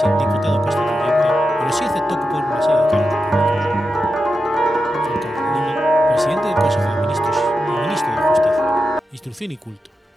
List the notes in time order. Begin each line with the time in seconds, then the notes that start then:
Already playing: D2 A2 D3 F5 G#5 A#5
0.00 A#4 C#5 D5 D#5
0.05 A2, tabla na, tabla ge
0.26 tabla ge
0.47 tabla tin, tabla ge
0.61 D3
0.67 G#4, tabla na
0.77 F4
0.88 F5, tabla na
1.00 D#5
1.08 D5, tabla te
1.15 D3
1.19 C#5
1.29 A#4, tabla na
1.49 A4, tabla te
1.60 G#4
1.70 D2 F4, tabla na
1.80 D4
1.90 tabla ke
2.10 C#4, tabla te
2.22 A2
2.30 tabla te
2.51 D#4, tabla tin
2.71 tabla na
2.76 D3
2.92 F4, tabla na, tabla ge
3.12 G#4, tabla te
3.29 D3 A#4, tabla na, tabla ge
3.39 A#4
3.45 A#4
3.52 A#4, tabla ge
3.58 A#4
3.64 A#4
3.70 A#4, tabla tin, tabla ge
3.78 A#4
3.85 D2
3.94 A4, tabla na
4.04 tabla ke
4.14 G#4, tabla na
4.25 F4
4.33 G#4 A4, tabla te
4.37 A2
4.45 A4
4.54 A#4, tabla na
4.66 A4
4.74 A#4, tabla te
4.85 D5
4.91 D3 C#5
4.95 tabla te
5.05 D5, tabla te
5.16 tabla ke
5.26 tabla te
5.35 C#4, tabla te
5.46 D3
5.56 tabla te
5.76 D#4, tabla tin
5.96 D2, tabla na
6.17 F4, tabla na
6.37 G#4, tabla te
6.53 A2 A#4, tabla na, tabla ge
6.77 tabla ge
6.97 tabla tin, tabla ge
7.06 D3
7.17 G#4, tabla na
7.25 A4
7.35 A#4, tabla na
7.46 G#4
7.57 D3, tabla te
7.67 F4
7.77 tabla na
7.87 D4
7.97 tabla te
8.10 D2
8.17 D#4, tabla na
8.27 F4
8.38 tabla ke
8.58 C#4, tabla te
8.63 A2
8.77 tabla te